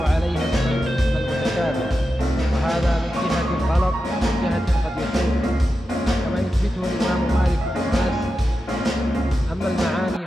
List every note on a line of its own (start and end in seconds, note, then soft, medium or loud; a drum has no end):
0.00 0.36 G#5 medium
0.06 0.49 D#2 medium
0.06 kick loud
0.06 closed hi-hat medium
0.35 0.51 D#3 medium
0.35 0.50 F#3 medium
0.35 0.50 A#3 medium
0.35 0.52 A#3 medium
0.35 0.52 C#4 medium
0.35 0.51 C#4 medium
0.35 0.51 F4 medium
0.35 0.52 F#4 medium
0.35 closed hi-hat medium
0.41 0.54 D#5 medium
0.52 0.80 C3 medium
0.52 0.87 D#3 medium
0.52 0.87 A#3 medium
0.52 0.87 C#4 medium
0.52 0.87 F#4 medium
0.52 kick medium
0.52 snare loud
0.52 closed hi-hat medium
0.57 0.70 C#5 medium
0.71 0.84 A#4 medium
0.81 0.97 C3 medium
0.81 closed hi-hat soft
0.86 2.19 C5 medium
0.98 1.42 F1 medium
0.98 kick loud
0.98 snare soft
0.98 closed hi-hat medium
1.28 1.43 F2 medium
1.28 1.43 D#3 medium
1.28 1.44 A3 medium
1.28 1.44 C4 medium
1.28 snare soft
1.28 closed hi-hat medium
1.44 1.72 A1 medium
1.44 1.79 F2 medium
1.44 1.79 D#3 medium
1.44 1.79 A3 medium
1.44 1.79 C4 medium
1.44 snare loud
1.44 closed hi-hat medium
1.74 1.90 A1 medium
1.74 1.89 A3 medium
1.74 1.89 C4 medium
1.74 1.89 D#4 medium
1.74 1.89 F4 medium
1.74 closed hi-hat medium
1.91 2.34 C2 medium
1.91 kick medium
1.91 closed hi-hat medium
2.19 2.35 F2 medium
2.19 2.36 D#3 medium
2.19 2.35 A3 medium
2.19 2.36 A3 medium
2.19 2.36 C4 medium
2.19 2.35 C4 medium
2.19 2.35 D#4 medium
2.19 2.35 F4 medium
2.19 closed hi-hat medium
2.37 2.65 C#2 medium
2.37 2.71 F2 medium
2.37 2.72 D#3 medium
2.37 2.72 A3 medium
2.37 2.72 C4 medium
2.37 snare medium
2.53 snare medium
2.67 2.83 C2 medium
2.67 snare medium
2.83 3.26 A#1 medium
2.83 3.10 G#3 soft
2.83 3.10 C4 soft
2.83 3.10 C#4 soft
2.83 3.10 F4 soft
2.83 kick loud
2.83 snare soft
2.83 crash medium
3.12 3.27 A#2 medium
3.12 3.28 G#3 medium
3.12 3.28 C#4 medium
3.12 3.29 F4 medium
3.12 snare soft
3.12 closed hi-hat medium
3.17 3.30 C#6 medium
3.29 3.57 C#2 medium
3.29 3.64 A#2 medium
3.29 3.64 G#3 medium
3.29 3.64 C#4 medium
3.29 3.64 F4 medium
3.29 snare loud
3.29 closed hi-hat medium
3.33 3.46 D#6 medium
3.48 3.61 C#6 medium
3.58 3.74 C#2 medium
3.58 closed hi-hat medium
3.63 3.77 A#5 medium
3.75 4.19 F2 medium
3.75 3.92 C#6 medium
3.75 kick loud
3.75 closed hi-hat medium
3.94 4.07 A#5 medium
4.04 4.20 A#2 medium
4.04 4.20 G#3 medium
4.04 4.21 C#4 medium
4.04 4.21 F4 medium
4.04 snare soft
4.04 closed hi-hat medium
4.11 4.23 G#5 medium
4.21 4.49 F#2 medium
4.21 4.56 A#2 medium
4.21 4.56 G#3 medium
4.21 4.56 C#4 medium
4.21 4.57 F4 medium
4.21 kick medium
4.21 snare loud
4.21 closed hi-hat medium
4.25 4.38 A#5 medium
4.42 4.54 G#5 medium
4.50 4.66 F#2 medium
4.50 closed hi-hat medium
4.57 4.70 F5 medium
4.67 5.11 A#1 medium
4.67 kick loud
4.67 closed hi-hat medium
4.73 4.85 G#5 medium
4.88 5.01 F5 medium
4.97 5.12 A#2 medium
4.97 5.13 G#3 medium
4.97 5.13 C#4 medium
4.97 5.14 F4 medium
4.97 snare soft
4.97 closed hi-hat medium
5.02 5.46 F5 medium
5.13 5.42 C#2 medium
5.13 5.49 A#2 medium
5.13 5.49 G#3 medium
5.13 5.49 C#4 medium
5.13 5.49 F4 medium
5.13 snare loud
5.13 closed hi-hat medium
5.43 5.59 C#2 medium
5.43 5.58 G#3 medium
5.43 5.58 C4 medium
5.43 5.59 C#4 medium
5.43 5.59 F4 medium
5.43 closed hi-hat medium
5.60 6.04 F2 medium
5.60 kick loud
5.60 closed hi-hat medium
5.89 6.05 A#2 medium
5.89 6.05 G#3 medium
5.89 6.05 C4 medium
5.89 6.05 C#4 medium
5.89 6.06 F4 medium
5.89 6.05 F4 medium
5.89 closed hi-hat medium
6.06 6.35 F#2 medium
6.06 6.41 A#2 medium
6.06 6.41 G#3 medium
6.06 6.41 C#4 medium
6.06 6.42 F4 medium
6.06 kick medium
6.06 snare loud
6.06 closed hi-hat medium
6.36 6.52 F#2 medium
6.36 closed hi-hat medium
6.53 6.97 A#1 medium
6.53 kick loud
6.53 snare soft
6.53 closed hi-hat medium
6.82 6.98 A#2 medium
6.82 6.98 G#3 medium
6.82 6.99 C#4 medium
6.82 6.99 F4 medium
6.82 snare soft
6.82 closed hi-hat medium
6.99 7.27 C#2 medium
6.99 7.34 A#2 medium
6.99 7.34 G#3 medium
6.99 7.35 C#4 medium
6.99 7.35 F4 medium
6.99 7.02 A5 medium
6.99 snare loud
6.99 closed hi-hat medium
7.04 7.32 A#5 medium
7.28 7.45 C#2 medium
7.28 7.44 G#3 medium
7.28 7.44 C4 medium
7.28 7.44 C#4 medium
7.28 7.45 F4 medium
7.28 closed hi-hat medium
7.34 7.62 G#5 medium
7.46 7.89 F2 medium
7.46 kick medium
7.46 closed hi-hat medium
7.61 7.66 E5 medium
7.66 7.94 F5 medium
7.75 7.91 A#2 medium
7.75 7.90 G#3 medium
7.75 7.91 G#3 medium
7.75 7.91 C4 medium
7.75 7.91 C#4 medium
7.75 7.92 F4 loud
7.75 7.91 G#4 medium
7.75 closed hi-hat medium
7.92 8.20 F#2 medium
7.92 8.27 A#2 medium
7.92 8.27 G#3 medium
7.92 8.27 C#4 medium
7.92 8.27 F4 medium
7.92 kick medium
7.92 snare loud
7.92 closed hi-hat medium
7.98 8.10 G#5 medium
8.08 8.13 G5 medium
8.13 9.46 G#5 medium
8.22 8.38 F#2 medium
8.22 closed hi-hat medium
8.39 8.82 A#1 medium
8.39 kick loud
8.39 snare soft
8.39 closed hi-hat medium
8.68 8.83 A#2 medium
8.68 8.84 G#3 medium
8.68 8.83 C4 medium
8.68 8.84 C#4 medium
8.68 8.85 F4 medium
8.68 8.84 F4 medium
8.68 snare soft
8.68 closed hi-hat medium
8.85 9.13 C#2 medium
8.85 9.20 A#2 medium
8.85 9.20 G#3 medium
8.85 9.20 C#4 medium
8.85 9.20 F4 medium
8.85 snare loud
8.85 closed hi-hat medium
9.15 9.31 C#2 medium
9.15 9.30 G#3 medium
9.15 9.30 C4 medium
9.15 9.30 C#4 medium
9.15 9.30 F4 medium
9.15 closed hi-hat medium
9.31 9.75 F2 medium
9.31 kick loud
9.31 closed hi-hat medium
9.60 9.75 A#2 medium
9.60 9.76 G#3 medium
9.60 9.76 C#4 medium
9.60 9.77 F4 medium
9.60 closed hi-hat medium
9.77 10.06 F#2 medium
9.77 10.12 A#2 medium
9.77 10.13 G#3 medium
9.77 10.13 C#4 medium
9.77 10.13 F4 medium
9.77 snare loud
9.77 closed hi-hat medium
10.08 10.17 F2 medium
10.08 closed hi-hat medium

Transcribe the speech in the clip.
عليها اسم المتشابه وهذا من جهة غلط ومن جهة قد يسوء كما يثبته الإمام مالك بن أنس. أما المعاني